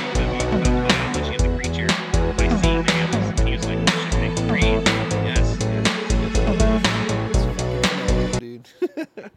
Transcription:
Already playing: D3 B3 F#4
0.15 B1, kick, closed hi-hat
0.40 B1, closed hi-hat
0.52 mid tom
0.65 B2, kick, closed hi-hat
0.89 B1, snare, closed hi-hat
1.14 D2, closed hi-hat
1.39 E2 E3 G#3 F#4, kick, closed hi-hat
1.64 E2, closed hi-hat
1.89 snare, closed hi-hat
2.13 E2, kick, closed hi-hat
2.38 E2, kick, closed hi-hat
2.51 mid tom
2.63 E3, kick, closed hi-hat
2.88 E2, snare, closed hi-hat
3.13 G#1, closed hi-hat, mid tom
3.37 A1 B3 A4, kick, closed hi-hat
3.62 A1, closed hi-hat
3.87 snare, closed hi-hat
4.12 A1, kick, closed hi-hat
4.37 A1, closed hi-hat
4.49 mid tom
4.62 A2, kick, closed hi-hat
4.86 A1, snare, closed hi-hat
5.11 G#1, closed hi-hat
5.36 A1 F#3 A3 G#4, kick, closed hi-hat
5.61 A1, closed hi-hat
5.85 snare, closed hi-hat
6.10 A1, kick, closed hi-hat
6.35 A1, kick, closed hi-hat
6.47 mid tom
6.60 A2, kick, closed hi-hat
6.84 A1, snare, closed hi-hat
7.09 A1, closed hi-hat
7.34 B1 D4 B4, kick, closed hi-hat
7.59 B1, closed hi-hat
7.84 snare, closed hi-hat
8.08 B1, kick, closed hi-hat
8.33 B1, closed hi-hat

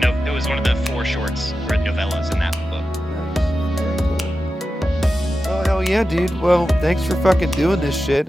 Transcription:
Already playing: C#3 E3 G#3 B3 E4 C#5
0.02 C#2 D#5, kick, closed hi-hat
0.44 C#5, closed hi-hat
0.65 C#2, kick, closed hi-hat
0.86 finger snap, closed hi-hat
1.28 closed hi-hat
1.69 D#2 D#3 F#3 A3 C#4 F#4 D#5 D#6, kick, closed hi-hat
2.11 E5, closed hi-hat
2.32 D#2, kick, closed hi-hat
2.53 finger snap, closed hi-hat
2.94 closed hi-hat
3.36 D#2 D#5, kick, closed hi-hat
3.77 C#5, closed hi-hat
3.98 D#2, kick, closed hi-hat
4.19 finger snap, closed hi-hat
4.61 B4, closed hi-hat
4.82 D#2 C#5, kick
5.03 C#2 C#3 E3 G#3 B3 E4 C#5 D#5, kick, closed hi-hat, crash
5.44 E5, closed hi-hat
5.65 C#2, kick, cross-stick, closed hi-hat
5.86 finger snap, closed hi-hat
6.18 cross-stick
6.28 closed hi-hat
6.69 C#2 D#5, kick, closed hi-hat
7.11 C#5, closed hi-hat
7.32 C#2, kick, cross-stick, closed hi-hat
7.53 finger snap, closed hi-hat
7.94 closed hi-hat

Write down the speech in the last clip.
no, It was one of the four shorts or novellas in that book. Nice. Very cool. Well, hell yeah, dude. Well, thanks for fucking doing this shit.